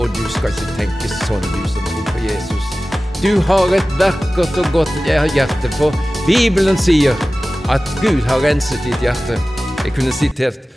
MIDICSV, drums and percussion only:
0, 0, Header, 1, 2, 480
1, 0, Start_track
1, 0, Tempo, 428571
1, 884, Time_signature, 4, 2, 24, 8
1, 11551, End_track
2, 0, Start_track
2, 0, Title_t, "Drums"
2, 43, Note_on_c, 9, 37, 81
2, 43, Note_on_c, 9, 42, 28
2, 43, Note_on_c, 9, 54, 32
2, 155, Note_off_c, 9, 37, 0
2, 155, Note_off_c, 9, 42, 0
2, 155, Note_off_c, 9, 54, 0
2, 163, Note_on_c, 9, 46, 104
2, 163, Note_on_c, 9, 51, 86
2, 163, Note_on_c, 9, 54, 74
2, 275, Note_off_c, 9, 46, 0
2, 275, Note_off_c, 9, 51, 0
2, 275, Note_off_c, 9, 54, 0
2, 283, Note_on_c, 9, 37, 85
2, 283, Note_on_c, 9, 42, 58
2, 283, Note_on_c, 9, 54, 34
2, 395, Note_off_c, 9, 37, 0
2, 395, Note_off_c, 9, 42, 0
2, 395, Note_off_c, 9, 54, 0
2, 403, Note_on_c, 9, 36, 123
2, 403, Note_on_c, 9, 39, 113
2, 403, Note_on_c, 9, 42, 53
2, 403, Note_on_c, 9, 54, 43
2, 515, Note_off_c, 9, 36, 0
2, 515, Note_off_c, 9, 39, 0
2, 515, Note_off_c, 9, 42, 0
2, 515, Note_off_c, 9, 54, 0
2, 524, Note_on_c, 9, 42, 29
2, 524, Note_on_c, 9, 54, 33
2, 636, Note_off_c, 9, 42, 0
2, 636, Note_off_c, 9, 54, 0
2, 644, Note_on_c, 9, 37, 79
2, 644, Note_on_c, 9, 46, 109
2, 644, Note_on_c, 9, 51, 90
2, 644, Note_on_c, 9, 54, 78
2, 756, Note_off_c, 9, 37, 0
2, 756, Note_off_c, 9, 46, 0
2, 756, Note_off_c, 9, 51, 0
2, 756, Note_off_c, 9, 54, 0
2, 764, Note_on_c, 9, 37, 62
2, 764, Note_on_c, 9, 42, 57
2, 764, Note_on_c, 9, 54, 33
2, 876, Note_off_c, 9, 37, 0
2, 876, Note_off_c, 9, 42, 0
2, 876, Note_off_c, 9, 54, 0
2, 883, Note_on_c, 9, 36, 113
2, 884, Note_on_c, 9, 42, 62
2, 884, Note_on_c, 9, 54, 45
2, 995, Note_off_c, 9, 36, 0
2, 996, Note_off_c, 9, 42, 0
2, 996, Note_off_c, 9, 54, 0
2, 1003, Note_on_c, 9, 42, 26
2, 1003, Note_on_c, 9, 54, 29
2, 1115, Note_off_c, 9, 42, 0
2, 1115, Note_off_c, 9, 54, 0
2, 1123, Note_on_c, 9, 46, 109
2, 1123, Note_on_c, 9, 51, 83
2, 1123, Note_on_c, 9, 54, 75
2, 1235, Note_off_c, 9, 46, 0
2, 1235, Note_off_c, 9, 51, 0
2, 1235, Note_off_c, 9, 54, 0
2, 1244, Note_on_c, 9, 37, 74
2, 1244, Note_on_c, 9, 42, 56
2, 1356, Note_off_c, 9, 37, 0
2, 1356, Note_off_c, 9, 42, 0
2, 1363, Note_on_c, 9, 36, 119
2, 1363, Note_on_c, 9, 39, 127
2, 1363, Note_on_c, 9, 42, 55
2, 1363, Note_on_c, 9, 54, 41
2, 1475, Note_off_c, 9, 36, 0
2, 1475, Note_off_c, 9, 39, 0
2, 1475, Note_off_c, 9, 42, 0
2, 1475, Note_off_c, 9, 54, 0
2, 1483, Note_on_c, 9, 42, 29
2, 1483, Note_on_c, 9, 54, 29
2, 1595, Note_off_c, 9, 42, 0
2, 1595, Note_off_c, 9, 54, 0
2, 1603, Note_on_c, 9, 36, 61
2, 1603, Note_on_c, 9, 37, 65
2, 1603, Note_on_c, 9, 39, 40
2, 1603, Note_on_c, 9, 46, 105
2, 1603, Note_on_c, 9, 51, 84
2, 1603, Note_on_c, 9, 54, 75
2, 1715, Note_off_c, 9, 36, 0
2, 1715, Note_off_c, 9, 37, 0
2, 1715, Note_off_c, 9, 39, 0
2, 1715, Note_off_c, 9, 46, 0
2, 1715, Note_off_c, 9, 51, 0
2, 1715, Note_off_c, 9, 54, 0
2, 1723, Note_on_c, 9, 37, 73
2, 1723, Note_on_c, 9, 42, 57
2, 1723, Note_on_c, 9, 54, 32
2, 1835, Note_off_c, 9, 37, 0
2, 1835, Note_off_c, 9, 42, 0
2, 1835, Note_off_c, 9, 54, 0
2, 1843, Note_on_c, 9, 36, 121
2, 1843, Note_on_c, 9, 42, 55
2, 1843, Note_on_c, 9, 54, 42
2, 1955, Note_off_c, 9, 36, 0
2, 1955, Note_off_c, 9, 42, 0
2, 1955, Note_off_c, 9, 54, 0
2, 1963, Note_on_c, 9, 42, 28
2, 1963, Note_on_c, 9, 54, 28
2, 2075, Note_off_c, 9, 42, 0
2, 2075, Note_off_c, 9, 54, 0
2, 2083, Note_on_c, 9, 37, 73
2, 2083, Note_on_c, 9, 46, 99
2, 2083, Note_on_c, 9, 51, 83
2, 2083, Note_on_c, 9, 54, 74
2, 2195, Note_off_c, 9, 37, 0
2, 2195, Note_off_c, 9, 46, 0
2, 2195, Note_off_c, 9, 51, 0
2, 2195, Note_off_c, 9, 54, 0
2, 2203, Note_on_c, 9, 42, 61
2, 2203, Note_on_c, 9, 54, 32
2, 2315, Note_off_c, 9, 42, 0
2, 2315, Note_off_c, 9, 54, 0
2, 2323, Note_on_c, 9, 36, 124
2, 2323, Note_on_c, 9, 39, 118
2, 2323, Note_on_c, 9, 46, 58
2, 2323, Note_on_c, 9, 54, 38
2, 2435, Note_off_c, 9, 36, 0
2, 2435, Note_off_c, 9, 39, 0
2, 2435, Note_off_c, 9, 46, 0
2, 2435, Note_off_c, 9, 54, 0
2, 2442, Note_on_c, 9, 42, 31
2, 2442, Note_on_c, 9, 54, 32
2, 2554, Note_off_c, 9, 42, 0
2, 2554, Note_off_c, 9, 54, 0
2, 2562, Note_on_c, 9, 46, 103
2, 2562, Note_on_c, 9, 51, 89
2, 2562, Note_on_c, 9, 54, 73
2, 2674, Note_off_c, 9, 46, 0
2, 2674, Note_off_c, 9, 51, 0
2, 2674, Note_off_c, 9, 54, 0
2, 2683, Note_on_c, 9, 42, 54
2, 2683, Note_on_c, 9, 54, 32
2, 2795, Note_off_c, 9, 42, 0
2, 2795, Note_off_c, 9, 54, 0
2, 2802, Note_on_c, 9, 42, 59
2, 2802, Note_on_c, 9, 54, 42
2, 2803, Note_on_c, 9, 36, 123
2, 2914, Note_off_c, 9, 42, 0
2, 2914, Note_off_c, 9, 54, 0
2, 2915, Note_off_c, 9, 36, 0
2, 2922, Note_on_c, 9, 42, 26
2, 2922, Note_on_c, 9, 54, 27
2, 3034, Note_off_c, 9, 42, 0
2, 3034, Note_off_c, 9, 54, 0
2, 3042, Note_on_c, 9, 46, 110
2, 3042, Note_on_c, 9, 51, 80
2, 3042, Note_on_c, 9, 54, 77
2, 3154, Note_off_c, 9, 46, 0
2, 3154, Note_off_c, 9, 51, 0
2, 3154, Note_off_c, 9, 54, 0
2, 3163, Note_on_c, 9, 42, 56
2, 3163, Note_on_c, 9, 54, 30
2, 3275, Note_off_c, 9, 42, 0
2, 3275, Note_off_c, 9, 54, 0
2, 3283, Note_on_c, 9, 36, 122
2, 3283, Note_on_c, 9, 39, 127
2, 3283, Note_on_c, 9, 42, 55
2, 3283, Note_on_c, 9, 54, 40
2, 3395, Note_off_c, 9, 36, 0
2, 3395, Note_off_c, 9, 39, 0
2, 3395, Note_off_c, 9, 42, 0
2, 3395, Note_off_c, 9, 54, 0
2, 3404, Note_on_c, 9, 42, 29
2, 3516, Note_off_c, 9, 42, 0
2, 3524, Note_on_c, 9, 46, 116
2, 3524, Note_on_c, 9, 51, 84
2, 3524, Note_on_c, 9, 54, 74
2, 3636, Note_off_c, 9, 46, 0
2, 3636, Note_off_c, 9, 51, 0
2, 3636, Note_off_c, 9, 54, 0
2, 3644, Note_on_c, 9, 42, 54
2, 3644, Note_on_c, 9, 54, 30
2, 3756, Note_off_c, 9, 42, 0
2, 3756, Note_off_c, 9, 54, 0
2, 3763, Note_on_c, 9, 36, 121
2, 3764, Note_on_c, 9, 42, 52
2, 3764, Note_on_c, 9, 54, 41
2, 3875, Note_off_c, 9, 36, 0
2, 3876, Note_off_c, 9, 42, 0
2, 3876, Note_off_c, 9, 54, 0
2, 3884, Note_on_c, 9, 37, 74
2, 3884, Note_on_c, 9, 42, 28
2, 3884, Note_on_c, 9, 54, 29
2, 3996, Note_off_c, 9, 37, 0
2, 3996, Note_off_c, 9, 42, 0
2, 3996, Note_off_c, 9, 54, 0
2, 4004, Note_on_c, 9, 46, 112
2, 4004, Note_on_c, 9, 51, 82
2, 4004, Note_on_c, 9, 54, 73
2, 4116, Note_off_c, 9, 46, 0
2, 4116, Note_off_c, 9, 51, 0
2, 4116, Note_off_c, 9, 54, 0
2, 4124, Note_on_c, 9, 37, 79
2, 4124, Note_on_c, 9, 42, 59
2, 4124, Note_on_c, 9, 54, 31
2, 4236, Note_off_c, 9, 37, 0
2, 4236, Note_off_c, 9, 42, 0
2, 4236, Note_off_c, 9, 54, 0
2, 4243, Note_on_c, 9, 36, 122
2, 4244, Note_on_c, 9, 39, 121
2, 4244, Note_on_c, 9, 42, 57
2, 4244, Note_on_c, 9, 54, 38
2, 4355, Note_off_c, 9, 36, 0
2, 4356, Note_off_c, 9, 39, 0
2, 4356, Note_off_c, 9, 42, 0
2, 4356, Note_off_c, 9, 54, 0
2, 4364, Note_on_c, 9, 42, 31
2, 4364, Note_on_c, 9, 54, 31
2, 4476, Note_off_c, 9, 42, 0
2, 4476, Note_off_c, 9, 54, 0
2, 4484, Note_on_c, 9, 37, 80
2, 4484, Note_on_c, 9, 46, 116
2, 4484, Note_on_c, 9, 51, 80
2, 4484, Note_on_c, 9, 54, 70
2, 4596, Note_off_c, 9, 37, 0
2, 4596, Note_off_c, 9, 46, 0
2, 4596, Note_off_c, 9, 51, 0
2, 4596, Note_off_c, 9, 54, 0
2, 4605, Note_on_c, 9, 37, 63
2, 4605, Note_on_c, 9, 42, 58
2, 4605, Note_on_c, 9, 54, 32
2, 4717, Note_off_c, 9, 37, 0
2, 4717, Note_off_c, 9, 42, 0
2, 4717, Note_off_c, 9, 54, 0
2, 4723, Note_on_c, 9, 36, 127
2, 4724, Note_on_c, 9, 42, 57
2, 4724, Note_on_c, 9, 54, 43
2, 4835, Note_off_c, 9, 36, 0
2, 4836, Note_off_c, 9, 42, 0
2, 4836, Note_off_c, 9, 54, 0
2, 4844, Note_on_c, 9, 42, 27
2, 4844, Note_on_c, 9, 54, 27
2, 4956, Note_off_c, 9, 42, 0
2, 4956, Note_off_c, 9, 54, 0
2, 4964, Note_on_c, 9, 46, 114
2, 4964, Note_on_c, 9, 51, 81
2, 4964, Note_on_c, 9, 54, 73
2, 5076, Note_off_c, 9, 46, 0
2, 5076, Note_off_c, 9, 51, 0
2, 5076, Note_off_c, 9, 54, 0
2, 5084, Note_on_c, 9, 37, 78
2, 5084, Note_on_c, 9, 42, 53
2, 5084, Note_on_c, 9, 54, 31
2, 5196, Note_off_c, 9, 37, 0
2, 5196, Note_off_c, 9, 42, 0
2, 5196, Note_off_c, 9, 54, 0
2, 5203, Note_on_c, 9, 36, 121
2, 5204, Note_on_c, 9, 39, 126
2, 5204, Note_on_c, 9, 42, 57
2, 5204, Note_on_c, 9, 54, 39
2, 5315, Note_off_c, 9, 36, 0
2, 5316, Note_off_c, 9, 39, 0
2, 5316, Note_off_c, 9, 42, 0
2, 5316, Note_off_c, 9, 54, 0
2, 5324, Note_on_c, 9, 42, 27
2, 5436, Note_off_c, 9, 42, 0
2, 5444, Note_on_c, 9, 37, 65
2, 5444, Note_on_c, 9, 46, 121
2, 5444, Note_on_c, 9, 51, 78
2, 5444, Note_on_c, 9, 54, 76
2, 5556, Note_off_c, 9, 37, 0
2, 5556, Note_off_c, 9, 46, 0
2, 5556, Note_off_c, 9, 51, 0
2, 5556, Note_off_c, 9, 54, 0
2, 5564, Note_on_c, 9, 37, 78
2, 5564, Note_on_c, 9, 42, 55
2, 5564, Note_on_c, 9, 54, 28
2, 5676, Note_off_c, 9, 37, 0
2, 5676, Note_off_c, 9, 42, 0
2, 5676, Note_off_c, 9, 54, 0
2, 5683, Note_on_c, 9, 36, 126
2, 5684, Note_on_c, 9, 42, 55
2, 5684, Note_on_c, 9, 54, 39
2, 5795, Note_off_c, 9, 36, 0
2, 5796, Note_off_c, 9, 42, 0
2, 5796, Note_off_c, 9, 54, 0
2, 5803, Note_on_c, 9, 42, 26
2, 5803, Note_on_c, 9, 54, 28
2, 5915, Note_off_c, 9, 42, 0
2, 5915, Note_off_c, 9, 54, 0
2, 5923, Note_on_c, 9, 37, 79
2, 5923, Note_on_c, 9, 46, 111
2, 5923, Note_on_c, 9, 51, 78
2, 5923, Note_on_c, 9, 54, 71
2, 6035, Note_off_c, 9, 37, 0
2, 6035, Note_off_c, 9, 46, 0
2, 6035, Note_off_c, 9, 51, 0
2, 6035, Note_off_c, 9, 54, 0
2, 6043, Note_on_c, 9, 42, 58
2, 6043, Note_on_c, 9, 54, 30
2, 6155, Note_off_c, 9, 42, 0
2, 6155, Note_off_c, 9, 54, 0
2, 6163, Note_on_c, 9, 36, 126
2, 6163, Note_on_c, 9, 39, 120
2, 6163, Note_on_c, 9, 46, 61
2, 6163, Note_on_c, 9, 54, 39
2, 6275, Note_off_c, 9, 36, 0
2, 6275, Note_off_c, 9, 39, 0
2, 6275, Note_off_c, 9, 46, 0
2, 6275, Note_off_c, 9, 54, 0
2, 6283, Note_on_c, 9, 42, 29
2, 6283, Note_on_c, 9, 54, 32
2, 6395, Note_off_c, 9, 42, 0
2, 6395, Note_off_c, 9, 54, 0
2, 6403, Note_on_c, 9, 46, 114
2, 6403, Note_on_c, 9, 51, 79
2, 6403, Note_on_c, 9, 54, 75
2, 6515, Note_off_c, 9, 46, 0
2, 6515, Note_off_c, 9, 51, 0
2, 6515, Note_off_c, 9, 54, 0
2, 6523, Note_on_c, 9, 42, 57
2, 6523, Note_on_c, 9, 54, 30
2, 6635, Note_off_c, 9, 42, 0
2, 6635, Note_off_c, 9, 54, 0
2, 6643, Note_on_c, 9, 36, 126
2, 6644, Note_on_c, 9, 42, 54
2, 6644, Note_on_c, 9, 54, 43
2, 6755, Note_off_c, 9, 36, 0
2, 6756, Note_off_c, 9, 42, 0
2, 6756, Note_off_c, 9, 54, 0
2, 6763, Note_on_c, 9, 42, 23
2, 6763, Note_on_c, 9, 54, 27
2, 6875, Note_off_c, 9, 42, 0
2, 6875, Note_off_c, 9, 54, 0
2, 6883, Note_on_c, 9, 46, 112
2, 6883, Note_on_c, 9, 51, 83
2, 6883, Note_on_c, 9, 54, 79
2, 6995, Note_off_c, 9, 46, 0
2, 6995, Note_off_c, 9, 51, 0
2, 6995, Note_off_c, 9, 54, 0
2, 7003, Note_on_c, 9, 42, 55
2, 7003, Note_on_c, 9, 54, 31
2, 7115, Note_off_c, 9, 42, 0
2, 7115, Note_off_c, 9, 54, 0
2, 7123, Note_on_c, 9, 36, 121
2, 7123, Note_on_c, 9, 39, 122
2, 7123, Note_on_c, 9, 42, 52
2, 7123, Note_on_c, 9, 54, 41
2, 7235, Note_off_c, 9, 36, 0
2, 7235, Note_off_c, 9, 39, 0
2, 7235, Note_off_c, 9, 42, 0
2, 7235, Note_off_c, 9, 54, 0
2, 7243, Note_on_c, 9, 42, 26
2, 7355, Note_off_c, 9, 42, 0
2, 7363, Note_on_c, 9, 46, 119
2, 7363, Note_on_c, 9, 51, 82
2, 7363, Note_on_c, 9, 54, 77
2, 7475, Note_off_c, 9, 46, 0
2, 7475, Note_off_c, 9, 51, 0
2, 7475, Note_off_c, 9, 54, 0
2, 7484, Note_on_c, 9, 42, 48
2, 7484, Note_on_c, 9, 54, 30
2, 7596, Note_off_c, 9, 42, 0
2, 7596, Note_off_c, 9, 54, 0
2, 7603, Note_on_c, 9, 36, 126
2, 7603, Note_on_c, 9, 42, 52
2, 7603, Note_on_c, 9, 54, 40
2, 7715, Note_off_c, 9, 36, 0
2, 7715, Note_off_c, 9, 42, 0
2, 7715, Note_off_c, 9, 54, 0
2, 7724, Note_on_c, 9, 37, 85
2, 7724, Note_on_c, 9, 42, 27
2, 7724, Note_on_c, 9, 54, 30
2, 7836, Note_off_c, 9, 37, 0
2, 7836, Note_off_c, 9, 42, 0
2, 7836, Note_off_c, 9, 54, 0
2, 7844, Note_on_c, 9, 46, 121
2, 7844, Note_on_c, 9, 51, 77
2, 7844, Note_on_c, 9, 54, 74
2, 7956, Note_off_c, 9, 46, 0
2, 7956, Note_off_c, 9, 51, 0
2, 7956, Note_off_c, 9, 54, 0
2, 7964, Note_on_c, 9, 37, 84
2, 7964, Note_on_c, 9, 42, 55
2, 7964, Note_on_c, 9, 54, 34
2, 8076, Note_off_c, 9, 37, 0
2, 8076, Note_off_c, 9, 42, 0
2, 8076, Note_off_c, 9, 54, 0
2, 8083, Note_on_c, 9, 36, 127
2, 8083, Note_on_c, 9, 39, 119
2, 8083, Note_on_c, 9, 42, 49
2, 8083, Note_on_c, 9, 54, 40
2, 8195, Note_off_c, 9, 36, 0
2, 8195, Note_off_c, 9, 39, 0
2, 8195, Note_off_c, 9, 42, 0
2, 8195, Note_off_c, 9, 54, 0
2, 8204, Note_on_c, 9, 42, 29
2, 8204, Note_on_c, 9, 54, 32
2, 8316, Note_off_c, 9, 42, 0
2, 8316, Note_off_c, 9, 54, 0
2, 8324, Note_on_c, 9, 37, 87
2, 8324, Note_on_c, 9, 46, 110
2, 8324, Note_on_c, 9, 51, 80
2, 8324, Note_on_c, 9, 54, 76
2, 8436, Note_off_c, 9, 37, 0
2, 8436, Note_off_c, 9, 46, 0
2, 8436, Note_off_c, 9, 51, 0
2, 8436, Note_off_c, 9, 54, 0
2, 8444, Note_on_c, 9, 37, 64
2, 8444, Note_on_c, 9, 42, 55
2, 8444, Note_on_c, 9, 54, 31
2, 8556, Note_off_c, 9, 37, 0
2, 8556, Note_off_c, 9, 42, 0
2, 8556, Note_off_c, 9, 54, 0
2, 8563, Note_on_c, 9, 36, 119
2, 8563, Note_on_c, 9, 42, 53
2, 8563, Note_on_c, 9, 54, 46
2, 8675, Note_off_c, 9, 36, 0
2, 8675, Note_off_c, 9, 42, 0
2, 8675, Note_off_c, 9, 54, 0
2, 8683, Note_on_c, 9, 42, 24
2, 8683, Note_on_c, 9, 54, 28
2, 8795, Note_off_c, 9, 42, 0
2, 8795, Note_off_c, 9, 54, 0
2, 8803, Note_on_c, 9, 46, 120
2, 8803, Note_on_c, 9, 51, 80
2, 8803, Note_on_c, 9, 54, 79
2, 8915, Note_off_c, 9, 46, 0
2, 8915, Note_off_c, 9, 51, 0
2, 8915, Note_off_c, 9, 54, 0
2, 8923, Note_on_c, 9, 37, 84
2, 8923, Note_on_c, 9, 42, 53
2, 8923, Note_on_c, 9, 54, 34
2, 9035, Note_off_c, 9, 37, 0
2, 9035, Note_off_c, 9, 42, 0
2, 9035, Note_off_c, 9, 54, 0
2, 9043, Note_on_c, 9, 36, 124
2, 9043, Note_on_c, 9, 39, 125
2, 9043, Note_on_c, 9, 42, 54
2, 9043, Note_on_c, 9, 54, 44
2, 9155, Note_off_c, 9, 36, 0
2, 9155, Note_off_c, 9, 39, 0
2, 9155, Note_off_c, 9, 42, 0
2, 9155, Note_off_c, 9, 54, 0
2, 9163, Note_on_c, 9, 42, 26
2, 9275, Note_off_c, 9, 42, 0
2, 9283, Note_on_c, 9, 37, 68
2, 9283, Note_on_c, 9, 46, 118
2, 9283, Note_on_c, 9, 51, 81
2, 9283, Note_on_c, 9, 54, 79
2, 9395, Note_off_c, 9, 37, 0
2, 9395, Note_off_c, 9, 46, 0
2, 9395, Note_off_c, 9, 51, 0
2, 9395, Note_off_c, 9, 54, 0
2, 9403, Note_on_c, 9, 37, 79
2, 9403, Note_on_c, 9, 42, 49
2, 9403, Note_on_c, 9, 54, 33
2, 9515, Note_off_c, 9, 37, 0
2, 9515, Note_off_c, 9, 42, 0
2, 9515, Note_off_c, 9, 54, 0
2, 9523, Note_on_c, 9, 36, 120
2, 9523, Note_on_c, 9, 42, 53
2, 9523, Note_on_c, 9, 54, 44
2, 9635, Note_off_c, 9, 36, 0
2, 9635, Note_off_c, 9, 42, 0
2, 9635, Note_off_c, 9, 54, 0
2, 9644, Note_on_c, 9, 42, 26
2, 9644, Note_on_c, 9, 54, 31
2, 9756, Note_off_c, 9, 42, 0
2, 9756, Note_off_c, 9, 54, 0
2, 9763, Note_on_c, 9, 37, 89
2, 9763, Note_on_c, 9, 46, 110
2, 9763, Note_on_c, 9, 51, 79
2, 9763, Note_on_c, 9, 54, 80
2, 9875, Note_off_c, 9, 37, 0
2, 9875, Note_off_c, 9, 46, 0
2, 9875, Note_off_c, 9, 51, 0
2, 9875, Note_off_c, 9, 54, 0
2, 9884, Note_on_c, 9, 42, 51
2, 9884, Note_on_c, 9, 54, 33
2, 9996, Note_off_c, 9, 42, 0
2, 9996, Note_off_c, 9, 54, 0
2, 10003, Note_on_c, 9, 36, 127
2, 10004, Note_on_c, 9, 39, 120
2, 10004, Note_on_c, 9, 46, 61
2, 10004, Note_on_c, 9, 54, 41
2, 10115, Note_off_c, 9, 36, 0
2, 10116, Note_off_c, 9, 39, 0
2, 10116, Note_off_c, 9, 46, 0
2, 10116, Note_off_c, 9, 54, 0
2, 10124, Note_on_c, 9, 42, 27
2, 10124, Note_on_c, 9, 54, 33
2, 10236, Note_off_c, 9, 42, 0
2, 10236, Note_off_c, 9, 54, 0
2, 10244, Note_on_c, 9, 46, 111
2, 10244, Note_on_c, 9, 51, 77
2, 10244, Note_on_c, 9, 54, 79
2, 10356, Note_off_c, 9, 46, 0
2, 10356, Note_off_c, 9, 51, 0
2, 10356, Note_off_c, 9, 54, 0
2, 10364, Note_on_c, 9, 42, 50
2, 10364, Note_on_c, 9, 54, 33
2, 10476, Note_off_c, 9, 42, 0
2, 10476, Note_off_c, 9, 54, 0
2, 10483, Note_on_c, 9, 36, 112
2, 10484, Note_on_c, 9, 42, 56
2, 10484, Note_on_c, 9, 54, 48
2, 10595, Note_off_c, 9, 36, 0
2, 10596, Note_off_c, 9, 42, 0
2, 10596, Note_off_c, 9, 54, 0
2, 10604, Note_on_c, 9, 42, 24
2, 10604, Note_on_c, 9, 54, 31
2, 10716, Note_off_c, 9, 42, 0
2, 10716, Note_off_c, 9, 54, 0
2, 10724, Note_on_c, 9, 46, 116
2, 10724, Note_on_c, 9, 51, 84
2, 10724, Note_on_c, 9, 54, 80
2, 10836, Note_off_c, 9, 46, 0
2, 10836, Note_off_c, 9, 51, 0
2, 10836, Note_off_c, 9, 54, 0
2, 10844, Note_on_c, 9, 42, 53
2, 10844, Note_on_c, 9, 54, 35
2, 10956, Note_off_c, 9, 42, 0
2, 10956, Note_off_c, 9, 54, 0
2, 10963, Note_on_c, 9, 36, 121
2, 10964, Note_on_c, 9, 39, 121
2, 10964, Note_on_c, 9, 42, 50
2, 10964, Note_on_c, 9, 54, 45
2, 11075, Note_off_c, 9, 36, 0
2, 11076, Note_off_c, 9, 39, 0
2, 11076, Note_off_c, 9, 42, 0
2, 11076, Note_off_c, 9, 54, 0
2, 11083, Note_on_c, 9, 42, 26
2, 11195, Note_off_c, 9, 42, 0
2, 11203, Note_on_c, 9, 46, 112
2, 11203, Note_on_c, 9, 51, 78
2, 11203, Note_on_c, 9, 54, 84
2, 11315, Note_off_c, 9, 46, 0
2, 11315, Note_off_c, 9, 51, 0
2, 11315, Note_off_c, 9, 54, 0
2, 11323, Note_on_c, 9, 42, 52
2, 11323, Note_on_c, 9, 54, 34
2, 11435, Note_off_c, 9, 42, 0
2, 11435, Note_off_c, 9, 54, 0
2, 11443, Note_on_c, 9, 36, 122
2, 11443, Note_on_c, 9, 42, 50
2, 11443, Note_on_c, 9, 54, 43
2, 11551, Note_off_c, 9, 36, 0
2, 11551, Note_off_c, 9, 42, 0
2, 11551, Note_off_c, 9, 54, 0
2, 11551, End_track
0, 0, End_of_file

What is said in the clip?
du skal ikke tenke sånn, du som tror på Jesus. Du har et vakkert og godt hjerte, for Bibelen sier at Gud har renset ditt hjerte. Jeg kunne sitert